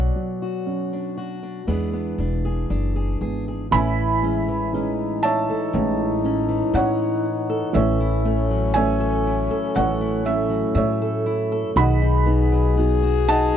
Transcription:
0.00 1.68 B2 medium
0.00 0.14 F#3 medium
0.00 1.61 F#3 medium
0.00 2.66 C#5 medium
0.00 2.66 D5 medium
0.00 2.65 F#5 medium
0.15 0.65 F#3 soft
0.42 1.16 F#4 medium
0.66 1.67 F#3 medium
0.66 1.78 C#4 soft
0.93 1.42 D4 soft
1.17 1.68 F#4 medium
1.43 1.62 D4 soft
1.67 2.11 E2 medium
1.67 3.73 E3 medium
1.67 3.81 G#3 medium
1.67 1.92 B3 soft
1.67 2.18 D4 soft
1.67 2.44 G#4 medium
1.93 3.65 B3 medium
2.18 2.65 E1 medium
2.18 2.69 D4 soft
2.45 2.95 G#4 soft
2.70 3.17 F#1 medium
2.70 3.65 D4 medium
2.96 3.20 G#4 medium
3.21 3.67 G#1 medium
3.21 3.82 B3 soft
3.21 3.46 G#4 medium
3.48 3.66 G#4 medium
3.71 5.45 A1 loud
3.71 5.73 A2 medium
3.71 4.71 E3 medium
3.71 4.48 E3 medium
3.71 4.72 C#4 medium
3.71 4.23 C#4 medium
3.71 4.74 E4 medium
3.71 7.25 E4 medium
3.71 5.22 E5 medium
3.71 5.70 G#5 medium
3.71 5.28 B5 loud
4.22 4.72 G#3 medium
4.22 4.74 C#4 medium
4.48 6.47 E3 medium
4.73 5.72 E3 medium
4.73 5.72 G#3 medium
4.73 5.73 C#4 medium
4.73 6.24 C#4 medium
4.73 7.75 D#4 medium
5.23 6.75 C#5 medium
5.23 7.20 E5 medium
5.23 6.69 A5 loud
5.50 7.49 A4 medium
5.73 6.60 A1 medium
5.73 7.68 A2 medium
5.73 7.72 E3 medium
5.73 7.84 G#3 medium
5.73 6.22 C#4 medium
6.24 7.72 C#4 medium
6.24 6.72 C#4 medium
6.48 8.50 E3 medium
6.74 7.60 A2 medium
6.74 7.68 C#4 medium
6.74 7.72 C#5 medium
6.74 7.78 F#5 medium
7.49 7.68 A4 medium
7.73 9.47 A1 loud
7.73 9.73 A2 medium
7.73 8.73 E3 medium
7.73 8.74 C#4 medium
7.73 11.49 C#4 medium
7.73 8.99 A4 medium
7.73 8.74 C#5 medium
7.73 8.74 E5 medium
8.00 9.25 E4 medium
8.25 8.74 A3 medium
8.50 10.49 F#3 medium
8.74 9.74 E3 medium
8.74 10.24 A3 medium
8.74 9.75 A3 medium
8.74 9.76 C#4 medium
8.74 9.76 C#5 medium
8.74 10.24 E5 medium
8.74 9.78 G#5 medium
9.00 9.49 A4 medium
9.26 10.00 E4 medium
9.51 9.74 A4 medium
9.75 10.62 A1 medium
9.75 11.70 A2 medium
9.75 11.76 E3 medium
9.75 11.87 A3 medium
9.75 10.24 C#4 medium
9.75 11.01 A4 medium
9.75 10.76 C#5 medium
9.75 10.27 F#5 medium
10.01 11.25 E4 medium
10.25 10.75 A3 medium
10.25 11.86 C#4 medium
10.25 10.73 E5 medium
10.50 12.51 F#3 medium
10.75 11.62 A2 medium
10.75 11.76 A3 medium
10.75 11.73 C#5 medium
10.75 11.46 E5 medium
11.02 11.51 A4 medium
11.26 11.70 E4 medium
11.52 11.70 A4 medium
11.75 13.50 B1 loud
11.75 13.56 B2 medium
11.75 13.56 D#3 medium
11.75 12.76 F#4 medium
11.75 13.02 F#4 medium
11.75 13.56 G#4 loud
11.75 13.28 D#5 medium
11.75 13.28 F#5 medium
11.75 12.73 B5 medium
12.02 13.27 D#4 medium
12.26 12.76 B3 medium
12.26 12.76 D#4 medium
12.52 13.56 F#3 medium
12.77 13.56 B3 medium
12.77 13.56 D#4 medium
12.77 13.56 F#4 medium
13.03 13.53 F#4 medium
13.28 13.56 D#4 medium
13.28 13.56 D#5 medium
13.28 13.56 F#5 medium
13.28 13.56 A5 loud
13.53 13.56 F#4 medium

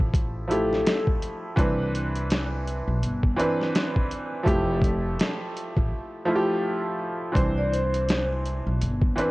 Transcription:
0.00 0.82 A1 medium
0.00 0.48 F3 medium
0.00 0.49 A3 medium
0.00 0.50 E4 medium
0.00 0.52 G4 medium
0.14 kick medium
0.14 closed hi-hat medium
0.48 1.16 F3 medium
0.48 1.17 A3 medium
0.48 1.17 E4 medium
0.48 1.18 G4 medium
0.48 1.04 A4 medium
0.48 closed hi-hat medium
0.73 snare soft
0.87 snare loud
0.87 closed hi-hat medium
1.07 kick medium
1.22 closed hi-hat medium
1.56 2.84 C2 loud
1.56 2.49 E3 medium
1.56 2.49 C4 medium
1.56 2.50 D4 medium
1.56 2.51 B4 medium
1.56 kick loud
1.56 closed hi-hat medium
1.95 closed hi-hat medium
2.15 closed hi-hat medium
2.30 snare loud
2.30 closed hi-hat medium
2.67 closed hi-hat medium
2.88 3.01 B1 medium
3.02 3.35 G1 medium
3.02 closed hi-hat medium
3.23 kick medium
3.36 4.05 E3 medium
3.36 4.05 C4 medium
3.36 4.06 D4 medium
3.36 4.07 B4 loud
3.36 closed hi-hat medium
3.61 snare soft
3.75 snare loud
3.75 closed hi-hat medium
3.96 kick medium
4.11 closed hi-hat medium
4.43 5.15 F1 loud
4.43 5.37 F3 medium
4.43 5.38 A3 medium
4.43 5.38 E4 medium
4.43 5.39 G4 medium
4.43 kick loud
4.48 closed hi-hat medium
4.82 kick medium
4.82 closed hi-hat medium
5.19 snare loud
5.19 closed hi-hat medium
5.57 closed hi-hat medium
5.77 5.91 A1 medium
5.77 kick medium
6.25 6.94 F3 medium
6.25 6.95 A3 medium
6.25 6.95 E4 medium
6.25 6.36 F4 medium
6.36 6.99 G4 medium
7.32 8.62 C2 loud
7.32 8.26 E3 medium
7.32 8.27 C4 medium
7.32 8.27 D4 medium
7.32 8.28 C5 medium
7.32 kick loud
7.37 closed hi-hat medium
7.58 7.71 D5 medium
7.72 8.26 C5 medium
7.72 closed hi-hat medium
7.94 closed hi-hat medium
8.09 snare loud
8.09 closed hi-hat medium
8.46 closed hi-hat medium
8.67 8.82 B1 medium
8.81 9.14 G1 medium
8.81 closed hi-hat medium
9.02 kick medium
9.16 9.30 E3 medium
9.16 9.30 C4 medium
9.16 9.30 D4 medium
9.16 9.30 B4 medium
9.16 closed hi-hat medium

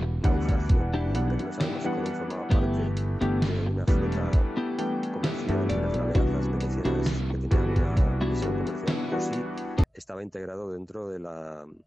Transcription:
0.00 0.18 E1 medium
0.00 muted clean electric guitar stroke medium
0.23 0.71 D2 medium
0.23 1.10 E3 medium
0.23 1.10 G3 medium
0.23 1.10 B3 medium
0.23 1.10 D4 medium
0.23 1.10 F#5 loud
0.23 muted clean electric guitar stroke soft
0.23 kick loud
0.23 closed hi-hat medium
0.48 muted clean electric guitar stroke soft
0.48 kick medium
0.48 closed hi-hat medium
0.69 1.15 E1 medium
0.69 kick loud
0.69 closed hi-hat medium
0.93 1.15 D4 loud
0.93 1.15 E4 medium
0.93 1.15 G4 loud
1.14 1.35 B1 medium
1.14 1.79 E3 medium
1.14 1.79 G3 medium
1.14 1.79 B3 medium
1.14 1.79 D4 medium
1.14 1.79 F#5 medium
1.14 closed hi-hat medium
1.39 muted clean electric guitar stroke soft
1.39 closed hi-hat medium
1.60 1.85 D4 medium
1.60 1.85 E4 medium
1.60 1.85 G4 medium
1.60 snare loud
1.60 closed hi-hat medium
1.84 2.46 E3 medium
1.84 2.46 G3 medium
1.84 2.46 B3 medium
1.84 2.47 D4 medium
1.84 2.47 F#5 medium
2.05 muted clean electric guitar stroke soft
2.05 closed hi-hat medium
2.30 closed hi-hat medium
2.50 3.15 G1 loud
2.50 3.15 E3 medium
2.50 3.15 A3 medium
2.50 2.86 B3 loud
2.50 3.16 B3 medium
2.50 3.16 D4 medium
2.50 2.86 E4 medium
2.50 2.86 G4 loud
2.50 3.16 G4 medium
2.50 kick loud
2.50 closed hi-hat medium
2.97 closed hi-hat medium
3.21 3.82 G1 medium
3.21 3.44 E3 medium
3.21 3.45 A3 medium
3.21 3.42 B3 medium
3.21 3.45 B3 medium
3.21 3.45 D4 medium
3.21 3.42 E4 medium
3.21 3.42 G4 medium
3.21 3.45 G4 medium
3.21 closed hi-hat medium
3.42 snare loud
3.42 closed hi-hat medium
3.66 muted clean electric guitar stroke medium
3.87 4.26 E1 medium
3.87 4.73 E3 medium
3.87 4.74 G3 loud
3.87 4.73 A3 medium
3.87 4.74 B3 medium
3.87 4.74 D4 medium
3.87 muted clean electric guitar stroke soft
3.87 kick loud
3.87 closed hi-hat medium
4.12 muted clean electric guitar stroke soft
4.12 closed hi-hat soft
4.33 kick loud
4.33 closed hi-hat medium
4.57 4.78 B3 loud
4.57 4.78 E4 medium
4.57 4.79 G4 loud
4.78 5.42 E3 medium
4.78 5.43 G3 medium
4.78 5.43 A3 medium
4.78 5.43 B3 medium
4.78 5.43 D4 medium
4.78 5.21 G5 medium
4.78 closed hi-hat medium
5.03 muted clean electric guitar stroke soft
5.03 closed hi-hat soft
5.23 5.48 B3 medium
5.23 5.48 E4 medium
5.23 5.48 G4 medium
5.23 5.66 E5 medium
5.23 snare loud
5.23 closed hi-hat medium
5.48 5.71 G2 loud
5.48 6.10 E3 medium
5.48 6.10 G3 medium
5.48 6.10 A3 medium
5.48 6.10 B3 medium
5.48 6.10 D4 medium
5.48 closed hi-hat soft
5.69 5.90 E1 medium
5.69 6.12 D5 medium
5.69 muted clean electric guitar stroke soft
5.69 closed hi-hat medium
5.94 6.11 B1 medium
5.94 closed hi-hat medium
6.14 6.78 C2 loud
6.14 6.79 E3 medium
6.14 6.79 G3 medium
6.14 6.50 B3 medium
6.14 6.79 B3 medium
6.14 6.50 D4 loud
6.14 6.79 D4 medium
6.14 6.50 E4 medium
6.14 6.50 F#4 loud
6.14 6.80 F#4 medium
6.14 kick loud
6.14 closed hi-hat medium
6.60 closed hi-hat medium
6.85 7.46 C2 medium
6.85 7.08 E3 medium
6.85 7.08 G3 medium
6.85 7.06 B3 medium
6.85 7.09 B3 medium
6.85 7.06 D4 medium
6.85 7.09 D4 medium
6.85 7.06 E4 medium
6.85 7.06 F#4 medium
6.85 7.09 F#4 medium
6.85 closed hi-hat medium
7.06 snare loud
7.06 closed hi-hat medium
7.30 muted clean electric guitar stroke medium
7.51 7.97 G1 medium
7.51 8.37 E3 medium
7.51 8.37 G3 medium
7.51 8.37 B3 medium
7.51 8.38 D4 medium
7.51 8.38 F#4 loud
7.51 muted clean electric guitar stroke soft
7.51 kick loud
7.51 closed hi-hat medium
7.76 muted clean electric guitar stroke soft
7.76 kick medium
7.76 closed hi-hat soft
7.97 8.42 C2 loud
7.97 kick loud
7.97 closed hi-hat medium
8.21 8.42 B3 loud
8.21 8.42 D4 medium
8.21 8.42 E4 loud
8.21 8.42 F#4 loud
8.42 8.62 G1 medium
8.42 9.06 E3 medium
8.42 9.06 G3 medium
8.42 9.06 B3 medium
8.42 9.07 D4 medium
8.42 9.07 F#4 medium
8.42 closed hi-hat medium
8.66 muted clean electric guitar stroke soft
8.66 closed hi-hat soft
8.87 9.12 B3 medium
8.87 9.12 D4 medium
8.87 9.12 E4 medium
8.87 9.12 F#4 medium
8.87 snare loud
8.87 closed hi-hat medium
9.12 9.73 E3 medium
9.12 9.73 G3 medium
9.12 9.74 B3 medium
9.12 9.74 D4 medium
9.12 9.74 F#4 medium
9.33 muted clean electric guitar stroke soft
9.33 closed hi-hat medium
9.58 closed hi-hat medium
9.78 9.84 B1 medium
9.78 9.84 F#3 medium
9.78 9.84 A3 medium
9.78 9.84 B3 loud
9.78 9.84 B3 medium
9.78 9.84 D4 loud
9.78 9.84 D4 medium
9.78 9.84 F#4 medium
9.78 9.84 A4 loud
9.78 kick loud
9.78 closed hi-hat medium

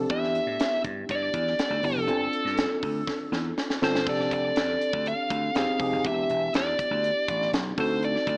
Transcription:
0.00 0.12 C4 medium
0.00 0.10 D4 medium
0.00 0.11 G4 medium
0.00 0.12 A4 medium
0.09 0.39 E2 loud
0.09 1.00 B3 medium
0.09 1.00 D4 medium
0.09 1.01 E4 medium
0.09 1.01 G4 medium
0.09 0.81 E5 loud
0.09 kick loud
0.09 closed hi-hat medium
0.24 snare soft
0.35 closed hi-hat medium
0.46 0.56 A2 medium
0.60 snare loud
0.60 closed hi-hat loud
0.84 1.03 G2 medium
0.84 kick medium
0.84 closed hi-hat medium
1.09 1.28 G2 medium
1.09 1.87 D5 medium
1.09 kick medium
1.09 closed hi-hat medium
1.34 1.53 E2 medium
1.34 kick medium
1.34 closed hi-hat medium
1.47 snare soft
1.59 snare loud
1.59 closed hi-hat loud
1.70 1.80 D2 medium
1.83 1.93 G1 medium
1.83 2.06 B3 medium
1.83 2.06 D4 medium
1.83 2.07 E4 medium
1.83 2.07 G4 medium
1.83 3.54 A4 medium
1.83 open hi-hat medium
1.95 2.07 F1 medium
2.07 2.27 G1 loud
2.07 2.98 C4 medium
2.07 2.98 D4 medium
2.07 2.99 F4 medium
2.07 2.99 A4 medium
2.07 closed hi-hat medium
2.33 closed hi-hat medium
2.45 2.64 G2 medium
2.45 snare soft
2.57 snare loud
2.57 closed hi-hat loud
2.83 3.02 D2 medium
2.83 kick medium
2.83 open hi-hat medium
3.07 kick medium
3.07 snare medium
3.32 3.51 E2 medium
3.32 snare medium
3.58 snare medium
3.70 snare medium
3.82 4.01 G1 medium
3.82 4.04 C4 medium
3.82 4.04 D4 medium
3.82 4.05 F4 medium
3.82 4.05 A4 medium
3.82 4.06 C5 medium
3.82 snare medium
3.95 snare medium
4.07 4.25 F1 loud
4.07 4.97 C4 medium
4.07 4.97 D4 medium
4.07 4.97 G4 medium
4.07 4.97 A4 medium
4.07 4.31 D5 medium
4.07 kick loud
4.07 crash medium
4.20 snare soft
4.31 4.50 F1 medium
4.31 5.08 D5 medium
4.31 kick medium
4.31 closed hi-hat medium
4.56 4.75 F2 medium
4.56 snare loud
4.56 closed hi-hat loud
4.81 closed hi-hat medium
4.93 5.12 D2 medium
4.93 kick medium
5.06 5.53 F5 loud
5.06 closed hi-hat medium
5.30 5.49 D2 medium
5.30 kick medium
5.30 closed hi-hat medium
5.55 5.65 F2 loud
5.55 5.78 C4 medium
5.55 5.78 D#4 medium
5.55 5.78 G4 medium
5.55 5.78 G#4 medium
5.55 6.06 F5 medium
5.55 snare loud
5.55 closed hi-hat loud
5.80 5.89 F1 medium
5.80 6.03 C4 medium
5.80 6.03 D#4 medium
5.80 6.03 G4 medium
5.80 6.03 G#4 medium
5.80 kick medium
5.80 open hi-hat medium
5.92 6.01 F1 medium
6.04 6.23 E1 loud
6.04 6.95 B3 medium
6.04 6.95 D4 medium
6.04 6.95 E4 medium
6.04 6.95 G4 medium
6.04 6.52 E5 medium
6.04 kick loud
6.04 closed hi-hat medium
6.30 6.48 E1 medium
6.30 closed hi-hat medium
6.54 6.73 E2 medium
6.54 7.50 D5 medium
6.54 snare loud
6.54 closed hi-hat loud
6.79 kick medium
6.79 closed hi-hat medium
6.91 7.10 D2 medium
7.04 closed hi-hat medium
7.28 7.47 A1 medium
7.28 kick loud
7.28 closed hi-hat medium
7.42 snare soft
7.53 7.72 B1 medium
7.53 snare loud
7.53 closed hi-hat medium
7.77 8.15 D2 medium
7.77 8.37 C4 medium
7.77 8.37 D#4 medium
7.77 8.37 F#4 medium
7.77 8.37 A4 medium
7.77 8.02 C5 medium
7.77 kick loud
7.77 open hi-hat medium
8.03 8.28 D5 medium
8.03 closed hi-hat medium
8.16 snare soft
8.27 8.37 D2 medium
8.27 8.37 D5 medium
8.27 kick medium
8.27 closed hi-hat medium

